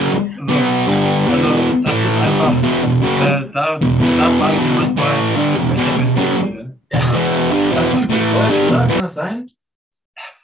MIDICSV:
0, 0, Header, 1, 3, 480
1, 0, Start_track
1, 0, Key_signature, 1, "minor"
1, 0, Tempo, 389864
1, 1814, Time_signature, 4, 2, 24, 8
1, 11083, End_track
2, 0, Start_track
2, 0, Title_t, "Distorted electric guitar"
2, 0, Program_c, 0, 30
2, 0, Note_on_c, 0, 49, 107
2, 0, Note_on_c, 0, 54, 104
2, 125, Note_off_c, 0, 49, 0
2, 134, Note_off_c, 0, 54, 0
2, 600, Note_on_c, 0, 47, 85
2, 611, Note_on_c, 0, 54, 86
2, 619, Note_on_c, 0, 59, 87
2, 1069, Note_on_c, 0, 43, 105
2, 1078, Note_off_c, 0, 47, 0
2, 1081, Note_off_c, 0, 54, 0
2, 1083, Note_on_c, 0, 50, 109
2, 1086, Note_on_c, 0, 55, 117
2, 1089, Note_off_c, 0, 59, 0
2, 1554, Note_off_c, 0, 43, 0
2, 1561, Note_off_c, 0, 50, 0
2, 1562, Note_off_c, 0, 55, 0
2, 1571, Note_on_c, 0, 40, 86
2, 1576, Note_on_c, 0, 47, 95
2, 1588, Note_on_c, 0, 52, 95
2, 1785, Note_off_c, 0, 40, 0
2, 1800, Note_on_c, 0, 40, 100
2, 1805, Note_off_c, 0, 47, 0
2, 1807, Note_off_c, 0, 52, 0
2, 1819, Note_on_c, 0, 47, 108
2, 1822, Note_on_c, 0, 52, 107
2, 2039, Note_off_c, 0, 40, 0
2, 2049, Note_off_c, 0, 47, 0
2, 2050, Note_off_c, 0, 52, 0
2, 2295, Note_on_c, 0, 45, 99
2, 2304, Note_on_c, 0, 52, 83
2, 2320, Note_on_c, 0, 57, 93
2, 2764, Note_on_c, 0, 43, 92
2, 2767, Note_off_c, 0, 45, 0
2, 2771, Note_off_c, 0, 52, 0
2, 2778, Note_on_c, 0, 50, 105
2, 2779, Note_off_c, 0, 57, 0
2, 2788, Note_on_c, 0, 55, 97
2, 3001, Note_off_c, 0, 43, 0
2, 3008, Note_off_c, 0, 50, 0
2, 3013, Note_off_c, 0, 55, 0
2, 3016, Note_on_c, 0, 40, 70
2, 3025, Note_on_c, 0, 47, 79
2, 3206, Note_off_c, 0, 40, 0
2, 3211, Note_off_c, 0, 47, 0
2, 3238, Note_on_c, 0, 40, 92
2, 3250, Note_on_c, 0, 47, 95
2, 3256, Note_on_c, 0, 52, 98
2, 3475, Note_off_c, 0, 40, 0
2, 3480, Note_off_c, 0, 47, 0
2, 3487, Note_off_c, 0, 52, 0
2, 3490, Note_on_c, 0, 40, 66
2, 3495, Note_on_c, 0, 47, 74
2, 3683, Note_off_c, 0, 40, 0
2, 3685, Note_off_c, 0, 47, 0
2, 3718, Note_on_c, 0, 42, 104
2, 3737, Note_on_c, 0, 49, 104
2, 3748, Note_on_c, 0, 54, 106
2, 3958, Note_off_c, 0, 42, 0
2, 3967, Note_off_c, 0, 49, 0
2, 3973, Note_off_c, 0, 54, 0
2, 4695, Note_on_c, 0, 40, 66
2, 4704, Note_on_c, 0, 47, 70
2, 4885, Note_off_c, 0, 40, 0
2, 4889, Note_off_c, 0, 47, 0
2, 4927, Note_on_c, 0, 40, 100
2, 4946, Note_on_c, 0, 47, 99
2, 4953, Note_on_c, 0, 52, 113
2, 5401, Note_off_c, 0, 40, 0
2, 5411, Note_off_c, 0, 47, 0
2, 5414, Note_off_c, 0, 52, 0
2, 5420, Note_on_c, 0, 43, 90
2, 5429, Note_on_c, 0, 50, 97
2, 5439, Note_on_c, 0, 55, 92
2, 5638, Note_off_c, 0, 43, 0
2, 5643, Note_on_c, 0, 40, 100
2, 5647, Note_off_c, 0, 50, 0
2, 5652, Note_on_c, 0, 47, 109
2, 5657, Note_off_c, 0, 55, 0
2, 5663, Note_on_c, 0, 52, 108
2, 5879, Note_off_c, 0, 40, 0
2, 5883, Note_off_c, 0, 47, 0
2, 5889, Note_off_c, 0, 52, 0
2, 6124, Note_on_c, 0, 45, 104
2, 6138, Note_on_c, 0, 52, 108
2, 6149, Note_on_c, 0, 57, 114
2, 6598, Note_on_c, 0, 43, 95
2, 6599, Note_off_c, 0, 45, 0
2, 6604, Note_off_c, 0, 52, 0
2, 6605, Note_on_c, 0, 50, 94
2, 6609, Note_on_c, 0, 55, 107
2, 6612, Note_off_c, 0, 57, 0
2, 6836, Note_off_c, 0, 43, 0
2, 6840, Note_off_c, 0, 50, 0
2, 6842, Note_off_c, 0, 55, 0
2, 6850, Note_on_c, 0, 47, 76
2, 6851, Note_on_c, 0, 40, 68
2, 7041, Note_off_c, 0, 47, 0
2, 7042, Note_off_c, 0, 40, 0
2, 7099, Note_on_c, 0, 40, 92
2, 7110, Note_on_c, 0, 47, 104
2, 7120, Note_on_c, 0, 52, 103
2, 7326, Note_off_c, 0, 40, 0
2, 7332, Note_off_c, 0, 47, 0
2, 7337, Note_off_c, 0, 52, 0
2, 7344, Note_on_c, 0, 40, 66
2, 7355, Note_on_c, 0, 47, 70
2, 7528, Note_off_c, 0, 40, 0
2, 7534, Note_off_c, 0, 47, 0
2, 7595, Note_on_c, 0, 42, 104
2, 7600, Note_on_c, 0, 49, 99
2, 7611, Note_on_c, 0, 54, 111
2, 7815, Note_off_c, 0, 42, 0
2, 7817, Note_off_c, 0, 49, 0
2, 7823, Note_off_c, 0, 54, 0
2, 8545, Note_on_c, 0, 40, 67
2, 8547, Note_on_c, 0, 47, 76
2, 8729, Note_off_c, 0, 40, 0
2, 8730, Note_off_c, 0, 47, 0
2, 8777, Note_on_c, 0, 40, 102
2, 8789, Note_on_c, 0, 47, 95
2, 8809, Note_on_c, 0, 52, 104
2, 9247, Note_off_c, 0, 40, 0
2, 9252, Note_off_c, 0, 47, 0
2, 9252, Note_on_c, 0, 43, 91
2, 9262, Note_off_c, 0, 52, 0
2, 9264, Note_on_c, 0, 50, 103
2, 9278, Note_on_c, 0, 55, 104
2, 9484, Note_off_c, 0, 43, 0
2, 9490, Note_off_c, 0, 50, 0
2, 9492, Note_on_c, 0, 40, 87
2, 9497, Note_off_c, 0, 55, 0
2, 9500, Note_on_c, 0, 47, 94
2, 9509, Note_on_c, 0, 52, 105
2, 9711, Note_off_c, 0, 40, 0
2, 9728, Note_off_c, 0, 47, 0
2, 9733, Note_off_c, 0, 52, 0
2, 9966, Note_on_c, 0, 45, 84
2, 9977, Note_on_c, 0, 52, 96
2, 9987, Note_on_c, 0, 57, 109
2, 10442, Note_off_c, 0, 45, 0
2, 10448, Note_off_c, 0, 52, 0
2, 10450, Note_on_c, 0, 43, 94
2, 10453, Note_off_c, 0, 57, 0
2, 10464, Note_on_c, 0, 50, 96
2, 10465, Note_on_c, 0, 55, 112
2, 10684, Note_off_c, 0, 43, 0
2, 10691, Note_off_c, 0, 50, 0
2, 10692, Note_off_c, 0, 55, 0
2, 10702, Note_on_c, 0, 40, 72
2, 10703, Note_on_c, 0, 47, 74
2, 10889, Note_off_c, 0, 40, 0
2, 10890, Note_off_c, 0, 47, 0
2, 10935, Note_on_c, 0, 40, 91
2, 10952, Note_on_c, 0, 47, 107
2, 10952, Note_on_c, 0, 52, 107
2, 11083, Note_off_c, 0, 40, 0
2, 11083, Note_off_c, 0, 47, 0
2, 11083, Note_off_c, 0, 52, 0
2, 11083, End_track
3, 0, Start_track
3, 0, Title_t, "Muted distorted electric guitar strokes"
3, 2053, Note_on_c, 9, 29, 62
3, 2176, Note_off_c, 9, 29, 0
3, 5896, Note_on_c, 9, 29, 60
3, 6020, Note_off_c, 9, 29, 0
3, 9726, Note_on_c, 9, 29, 63
3, 9849, Note_off_c, 9, 29, 0
3, 11083, End_track
0, 0, End_of_file